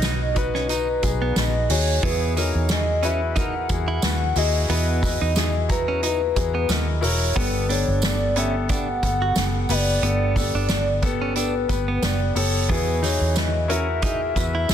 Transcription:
Already playing: B1 D#4 F#4 G#4 A#4 B4 C#5 D#5
0.02 D#4 F#4 B4, snare, hi-hat pedal, open hi-hat, tambourine
0.35 D#4 F#4 B4, kick, hi-hat pedal, open hi-hat, tambourine
0.54 C#4, snare
0.69 D#4 F#4 B4 A#5, hi-hat pedal, open hi-hat, tambourine
1.02 B1 D#4 F#4 G#4, kick, hi-hat pedal, open hi-hat, tambourine
1.22 B3
1.35 A#1 D#4 F#4 B4 D#5, snare, hi-hat pedal, open hi-hat, tambourine
1.69 D#2 D#4 F#4 G#4 C#5, hi-hat pedal, open hi-hat, tambourine
2.03 E2 B2 B3 E4 F#4 G#4 B4, kick, hi-hat pedal, open hi-hat
2.36 E3 D#4 F#4 A#4 C#5, hi-hat pedal, open hi-hat, tambourine
2.55 E2
2.69 E4 F#4 G#4 D#5, snare, hi-hat pedal, open hi-hat, tambourine
3.03 C#4 E4 F#4 B4 E5, hi-hat pedal, open hi-hat, tambourine
3.36 D#4 E4 F#4 A#4 F#5, kick, hi-hat pedal, open hi-hat, tambourine
3.69 E2 E4 F#4 G#4, kick, hi-hat pedal, open hi-hat, tambourine
3.88 E4
4.02 D#2 E4 F#4 B4, snare, hi-hat pedal, open hi-hat, tambourine
4.36 D#2 E4 F#4 G#4 D#5, hi-hat pedal, open hi-hat, tambourine
4.69 E2 B2 B3 E4 F#4 B4, hi-hat pedal, open hi-hat, tambourine
5.02 E4 F#4 B4 D#5, kick, hi-hat pedal, open hi-hat, tambourine
5.21 E2 D#4
5.36 D#4 E4 F#4 G#4, snare, hi-hat pedal, open hi-hat, tambourine
5.69 E4 F#4 B4 A#5, kick, hi-hat pedal, open hi-hat, tambourine
5.88 C#4
6.02 D#4 E4 F#4 B4 A#5, hi-hat pedal, open hi-hat, tambourine
6.35 E2 E4 F#4 G#4, kick, hi-hat pedal, open hi-hat, tambourine
6.55 B3
6.68 D#2 E4 F#4 A#4 D#5, snare, hi-hat pedal, open hi-hat, tambourine
7.01 E1 E4 F#4 A#4 C#5, hi-hat pedal, open hi-hat, tambourine
7.35 G1 G2 D3 B3 G4 A4 B4, kick, hi-hat pedal, open hi-hat, tambourine
7.69 B3 D4 G4 A4 C#5, hi-hat pedal, open hi-hat, tambourine
7.88 G1
8.02 B3 G4 A4 D5, snare, hi-hat pedal, open hi-hat, tambourine
8.36 B3 C#4 G4 A4 E5, hi-hat pedal, open hi-hat
8.69 B3 D4 G4 A4 F#5, kick, hi-hat pedal, open hi-hat, tambourine
9.03 G1 B3 G4 A4, kick, hi-hat pedal, open hi-hat, tambourine
9.22 F#4
9.36 F#1 B3 G4 A4, snare, hi-hat pedal, open hi-hat, tambourine
9.69 F#1 B3 G4 B4 D5, hi-hat pedal, open hi-hat, tambourine
10.02 G1 G2 D3 B3 G4 A4, hi-hat pedal, open hi-hat, tambourine
10.36 B3 G4 A4 D5, kick, hi-hat pedal, open hi-hat, tambourine
10.54 G1 D4
10.68 B3 D4 G4 A4, snare, hi-hat pedal, open hi-hat, tambourine
11.02 B3 G4 A4 B4, kick, hi-hat pedal, open hi-hat, tambourine
11.22 C#4
11.35 B3 D4 G4 A4 B4, hi-hat pedal, open hi-hat, tambourine
11.69 G1 B3 G4 B4, kick, hi-hat pedal, open hi-hat, tambourine
11.88 B3
12.02 F#1 B3 G4 B4 D5, snare, hi-hat pedal, open hi-hat, tambourine
12.35 F#1 B3 G4 A4 C#5, hi-hat pedal, open hi-hat, tambourine
12.69 E2 B2 B3 E4 F#4 G#4 B4, kick, hi-hat pedal, open hi-hat
13.02 E3 D#4 F#4 G#4 C#5, hi-hat pedal, open hi-hat, tambourine
13.21 E2
13.35 E4 F#4 B4 D#5, snare, hi-hat pedal, open hi-hat, tambourine
13.68 C#4 E4 F#4 A#4 E5, hi-hat pedal, open hi-hat
14.02 D#4 E4 F#4 G#4, kick, hi-hat pedal, open hi-hat, tambourine
14.35 E2 E4 F#4 B4, kick, hi-hat pedal, open hi-hat, tambourine
14.55 E4
14.69 D#2 E4 F#4 G#4, snare, hi-hat pedal, open hi-hat, tambourine

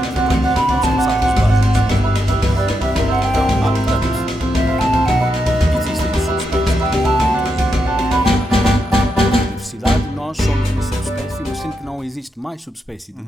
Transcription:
Already playing: D2 D3 A3 C4 F#4
0.03 muted cavaquinho stroke, cross-stick, ride
0.15 A3 C4 F#4 C5 D5 F#5, kick, ride
0.30 D2 A2 D4 C5 D5 F#5, kick, cross-stick, ride
0.44 C5 D5 F#5
0.56 D3 A3 C4 F#4 B5, muted cavaquinho stroke, cross-stick, ride
0.69 C5 D5 F#5, kick, ride
0.83 A1 D3 A3 C4 D4 F#4 C5 D5 F#5 A5, kick, cross-stick, ride
0.97 C5 D5 F#5
1.09 F#5, cross-stick, ride
1.21 A3 C4 F#4 C5 D5 F#5, kick, ride
1.36 G#1, kick, cross-stick, ride
1.49 C5 D5 F#5
1.61 A3 C4 D4 F#4 C5 D5 F#5, ride
1.74 C5 D5 F#5, kick, cross-stick, ride
1.89 G1 G3 D4 E4 G4 B4 E5, kick, cross-stick, ride
2.03 G4 B4 E5
2.15 muted cavaquinho stroke, cross-stick, ride
2.28 D4 E4 G4 B4 E5, kick, ride
2.42 G1 D3 D4 G4 B4 E5, kick, cross-stick, ride
2.56 G4 B4 D5 E5
2.68 G2 D4 E4 B4, muted cavaquinho stroke, cross-stick, ride
2.80 G4 B4 E5, kick, ride
2.95 G1 G3 C4 E4 A#4 C5 E5, kick, cross-stick, ride
3.08 A#4 C5 E5 F#5
3.22 G5, cross-stick, ride
3.33 C4 E4 A#4 C5 E5, kick, ride
3.49 G#1 G3, kick, cross-stick, ride
3.62 C4 E4 A#4 C5 E5
3.74 E4 A#4 C5 E5, ride
3.87 A#4 C5 E5, kick, cross-stick, ride
4.01 A1 A2 F3 C4 E4 A4 C5 F5, kick, cross-stick, ride
4.15 A4 C5 F5
4.27 muted cavaquinho stroke, cross-stick, ride
4.40 F3 C4 E4 A4 C5 F5, kick, ride
4.54 A1 A2 E4 A4 C5 E5 F5, kick, cross-stick, ride
4.67 A4 C5 F5
4.79 A1 F3 C4 E4 A5, muted cavaquinho stroke, cross-stick, ride
4.93 A4 C5 F5, kick, ride
5.06 B1 B2 F#3 A3 D#4 A4 B4 D#5 F#5, kick, cross-stick, ride
5.21 A4 B4 D#5
5.32 D#5, cross-stick, ride
5.46 F#3 A3 D#4 A4 B4 D#5, kick, ride
5.61 D#2 F#2, kick, cross-stick, ride
5.74 A4 B4 D#5
5.86 F#3 A3 D#4 A4 B4 D#5, ride
5.99 A4 B4 D#5, kick, cross-stick, ride
6.13 E2 E3 B3 D4 G4 B4 E5, kick, cross-stick, ride
6.27 G4 B4 E5
6.39 muted cavaquinho stroke, cross-stick, ride
6.52 B3 D4 G4 B4 E5, kick, ride
6.66 E2 B2 D4 G4 B4 E5, kick, cross-stick, ride
6.80 G4 B4 E5 G5
6.92 C#2 B3 D4 G4, muted cavaquinho stroke, cross-stick, ride
7.04 G4 B4 E5 A5, kick, ride
7.18 D2 D3 A3 C4 D4 F#4 C5 D5 F#5, kick, cross-stick, ride
7.34 C5 D5 F#5
7.45 cross-stick, ride
7.58 A3 C4 F#4 C5 D5 F#5, kick, ride
7.72 A1 A2 F#5, kick, cross-stick, ride
7.86 C5 D5 F#5 A5
7.97 A3 C4 D4 F#4 C5 D5 F#5, ride
8.11 C5 D5 F#5 B5, kick, cross-stick, ride
8.25 G1 G3 B3 D4 G4 B4 D5 G5, kick, snare
8.51 G1 G3 B3 D4 G4 B4 D5 G5, kick, snare
8.63 G1 G3 B3 D4 G4 B4 D5 G5, kick, snare
8.91 G1 G3 B3 D4 G4 B4 D5 G5, kick, snare
9.16 G1 G3 B3 D4 G4 B4 D5 G5, kick, snare
9.31 G1 G3 B3 D4 G4 B4 D5 G5, kick, snare
9.84 G1 G3 B3 D4 G4 B4 D5 G5, kick, snare
10.38 G1 G3 B3 D4 G4 A4 B4 D5, kick, cross-stick, crash
10.52 A4 B4 D5
10.64 muted cavaquinho stroke, cross-stick, closed hi-hat
10.76 B3 D4 A4 B4 D5, kick
10.91 G1 D3 G4 A4 B4 D5, kick, cross-stick, closed hi-hat
11.05 B3 D4 A4 B4 D5, closed hi-hat
11.17 G4 A4 B4 D5, cross-stick, closed hi-hat
11.30 A4 B4 D5, kick, closed hi-hat
11.44 G1 G3 C4 D4 G4 C5 D5 G5, kick, cross-stick, closed hi-hat
11.58 G4 C5 D5, closed hi-hat
11.71 muted cavaquinho stroke, cross-stick, closed hi-hat
11.82 G1 C4 D4 G4 C5 D5, kick
11.98 G1 G3, kick, cross-stick, closed hi-hat
12.11 C4 D4 G4 C5 D5, closed hi-hat
12.24 cross-stick, closed hi-hat
12.37 G4 C5 D5, kick

